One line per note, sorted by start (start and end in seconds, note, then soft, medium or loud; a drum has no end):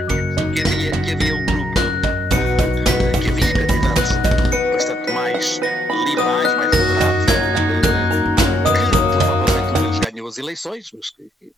0.00 0.93 F#3 medium
0.00 0.67 F#4 medium
0.00 0.36 D#5 medium
0.00 0.38 A#5 medium
0.00 0.12 F#6 medium
0.09 0.62 F#1 medium
0.09 2.31 F#2 medium
0.09 0.63 A#4 medium
0.09 0.60 C#7 medium
0.09 kick medium
0.09 floor tom medium
0.37 2.29 D#4 medium
0.37 1.48 D#5 medium
0.37 floor tom medium
0.60 0.66 A#6 medium
0.65 0.91 F#1 medium
0.65 1.76 F#4 medium
0.65 1.19 A#4 medium
0.65 1.23 B6 medium
0.65 kick medium
0.65 snare loud
0.65 floor tom medium
0.92 1.19 F#1 medium
0.92 2.03 F#3 medium
0.92 1.47 F#5 medium
0.92 floor tom medium
1.20 1.72 A#1 medium
1.20 2.04 C#3 medium
1.20 1.75 A#4 medium
1.20 1.73 A#6 medium
1.20 kick medium
1.20 floor tom medium
1.48 2.29 A#4 medium
1.48 2.31 A#5 medium
1.48 kick medium
1.48 floor tom medium
1.76 2.27 F#2 medium
1.76 2.29 F#4 medium
1.76 2.31 A#4 medium
1.76 2.33 F#6 medium
1.76 kick medium
1.76 snare medium
1.76 floor tom medium
2.03 4.53 F#3 medium
2.03 2.31 D#5 medium
2.03 kick medium
2.03 floor tom medium
2.31 2.83 B1 loud
2.31 2.59 B2 medium
2.31 6.69 D#3 medium
2.31 2.59 F#3 medium
2.31 6.69 B3 medium
2.31 2.59 B3 medium
2.31 2.59 D#4 medium
2.31 4.50 F#4 medium
2.31 2.58 F#4 medium
2.31 2.85 B4 medium
2.31 2.89 C#7 medium
2.31 kick medium
2.31 floor tom medium
2.31 shaker medium
2.46 shaker soft
2.59 2.86 B3 soft
2.59 2.87 D#4 medium
2.59 2.86 F#4 medium
2.59 3.69 D#5 medium
2.59 kick medium
2.59 floor tom medium
2.59 shaker medium
2.73 shaker soft
2.86 3.12 B1 loud
2.86 3.14 B2 medium
2.86 3.15 F#3 medium
2.86 3.15 B3 medium
2.86 3.14 D#4 medium
2.86 3.12 F#4 medium
2.86 3.40 B4 medium
2.86 3.44 B6 medium
2.86 kick medium
2.86 snare loud
2.86 clap medium
2.86 floor tom medium
2.86 shaker medium
3.00 kick medium
3.13 3.40 B1 medium
3.13 3.41 B3 soft
3.13 3.42 D#4 soft
3.13 3.41 F#4 medium
3.13 3.69 F#5 medium
3.13 kick medium
3.13 floor tom medium
3.13 shaker medium
3.28 kick medium
3.28 shaker soft
3.41 3.93 D#2 medium
3.41 3.69 F#3 medium
3.41 3.70 B3 medium
3.41 3.69 D#4 medium
3.41 3.67 F#4 medium
3.41 3.95 B4 medium
3.41 3.99 A#6 medium
3.41 kick medium
3.41 floor tom medium
3.41 shaker medium
3.55 kick loud
3.68 3.95 B3 soft
3.68 3.96 D#4 soft
3.68 3.96 F#4 medium
3.68 4.80 B5 medium
3.68 kick loud
3.68 floor tom medium
3.68 shaker medium
3.83 kick loud
3.83 shaker soft
3.96 4.24 B2 medium
3.96 4.48 B2 medium
3.96 4.24 F#3 medium
3.96 4.24 B3 medium
3.96 4.24 D#4 medium
3.96 4.23 F#4 medium
3.96 4.51 B4 medium
3.96 4.49 F#6 medium
3.96 kick medium
3.96 snare loud
3.96 clap medium
3.96 floor tom medium
3.96 shaker medium
4.10 kick loud
4.24 4.52 B3 soft
4.24 4.52 D#4 soft
4.24 4.52 F#4 medium
4.24 4.78 D#5 medium
4.24 kick medium
4.24 floor tom medium
4.24 shaker medium
4.31 kick loud
4.38 kick loud
4.45 kick loud
4.50 4.79 B2 medium
4.50 6.70 F3 medium
4.50 4.80 F#3 medium
4.50 4.80 B3 medium
4.50 4.80 D#4 medium
4.50 4.79 F#4 medium
4.50 5.06 B4 medium
4.50 5.04 C#7 medium
4.80 5.07 B3 soft
4.80 5.08 D#4 medium
4.80 5.07 F#4 medium
4.80 5.90 D#5 medium
5.07 5.35 B2 medium
5.07 5.35 F#3 medium
5.07 5.35 B3 medium
5.07 5.35 D#4 medium
5.07 5.34 F#4 medium
5.07 5.60 B4 medium
5.07 5.64 B6 medium
5.34 5.63 B3 soft
5.34 5.63 D#4 soft
5.34 5.63 F#4 medium
5.34 6.45 F#5 medium
5.62 5.90 F#3 medium
5.62 5.91 B3 medium
5.62 5.90 D#4 medium
5.62 5.89 F#4 medium
5.62 6.16 B4 medium
5.62 6.14 A#6 medium
5.90 6.18 B3 soft
5.90 6.18 D#4 medium
5.90 6.18 F#4 medium
5.90 6.73 B5 medium
6.17 6.46 B2 medium
6.17 6.46 F#3 medium
6.17 6.46 B3 medium
6.17 6.70 B3 medium
6.17 6.45 D#4 medium
6.17 6.43 F#4 loud
6.17 6.72 B4 medium
6.17 6.75 D#6 medium
6.44 6.74 B3 medium
6.44 6.73 D#4 soft
6.44 6.73 F#4 medium
6.44 6.73 D#5 medium
6.44 6.71 F#6 loud
6.71 7.00 F#2 medium
6.71 7.25 F#2 loud
6.71 7.01 C#3 medium
6.71 10.04 D#3 medium
6.71 7.01 F#3 medium
6.71 10.04 A#3 medium
6.71 7.01 A#3 medium
6.71 7.01 D#4 loud
6.71 10.04 F#4 medium
6.71 7.25 F#4 loud
6.71 7.27 A#4 loud
6.71 7.29 A#6 loud
6.71 kick loud
6.71 floor tom loud
6.71 crash loud
6.71 shaker medium
6.75 7.00 F#4 medium
6.88 shaker soft
7.00 7.28 F#3 medium
7.00 7.28 A#3 medium
7.00 7.28 D#4 medium
7.00 7.29 F#4 medium
7.00 8.11 D#5 medium
7.00 floor tom loud
7.00 shaker medium
7.28 7.56 F#2 medium
7.28 7.80 F#2 loud
7.28 7.56 C#3 medium
7.28 7.56 F#3 medium
7.28 7.56 A#3 medium
7.28 7.80 D#4 medium
7.28 7.56 D#4 medium
7.28 7.54 F#4 medium
7.28 7.82 A#4 medium
7.28 7.85 G#6 loud
7.28 kick loud
7.28 snare loud
7.28 clap loud
7.28 shaker medium
7.43 shaker soft
7.55 7.82 F#3 soft
7.55 7.83 A#3 soft
7.55 7.84 D#4 medium
7.55 7.83 F#4 medium
7.55 8.66 F#5 loud
7.55 floor tom medium
7.83 8.22 F#2 loud
7.83 8.11 F#3 medium
7.83 8.11 A#3 medium
7.83 8.34 D#4 medium
7.83 8.10 D#4 medium
7.83 8.09 F#4 medium
7.83 8.36 A#4 medium
7.83 8.34 F#6 medium
7.83 kick loud
7.83 floor tom loud
7.83 shaker medium
8.11 8.38 F#3 medium
8.11 8.38 A#3 medium
8.11 8.39 D#4 medium
8.11 8.38 F#4 medium
8.11 9.21 A#5 medium
8.11 shaker medium
8.25 8.38 F#2 medium
8.37 8.66 F#2 medium
8.37 8.90 F#2 loud
8.37 8.66 C#3 medium
8.37 8.66 F#3 loud
8.37 8.67 A#3 loud
8.37 8.66 D#4 medium
8.37 8.65 F#4 medium
8.37 8.91 A#4 medium
8.37 kick loud
8.37 snare loud
8.37 clap loud
8.37 shaker medium
8.65 8.94 F#3 soft
8.65 8.94 A#3 soft
8.65 8.92 B3 medium
8.65 8.94 D#4 medium
8.65 8.94 F#4 medium
8.65 9.19 D#5 medium
8.65 8.91 D#6 loud
8.65 floor tom medium
8.65 shaker medium
8.81 shaker soft
8.92 9.45 F#2 loud
8.92 9.21 F#2 medium
8.92 9.22 C#3 medium
8.92 9.22 F#3 medium
8.92 9.99 A#3 loud
8.92 9.21 A#3 medium
8.92 9.21 D#4 medium
8.92 9.19 F#4 medium
8.92 9.47 A#4 medium
8.92 10.00 D#6 loud
8.92 kick loud
8.92 floor tom loud
8.92 shaker medium
9.09 shaker soft
9.20 9.48 F#3 medium
9.20 9.48 A#3 medium
9.20 9.48 D#4 medium
9.20 9.48 F#4 medium
9.20 10.04 D#5 medium
9.20 floor tom medium
9.20 shaker medium
9.48 9.76 F#2 medium
9.48 10.00 F#2 loud
9.48 9.76 C#3 medium
9.48 9.76 F#3 medium
9.48 9.76 A#3 medium
9.48 9.75 D#4 medium
9.48 9.74 F#4 medium
9.48 10.01 A#4 medium
9.48 kick loud
9.48 snare loud
9.48 clap loud
9.48 shaker medium
9.64 shaker soft
9.75 10.01 F#3 medium
9.75 10.02 A#3 medium
9.75 10.03 D#4 medium
9.75 10.03 F#4 medium
9.75 10.04 F#5 loud
9.75 floor tom loud
9.75 shaker medium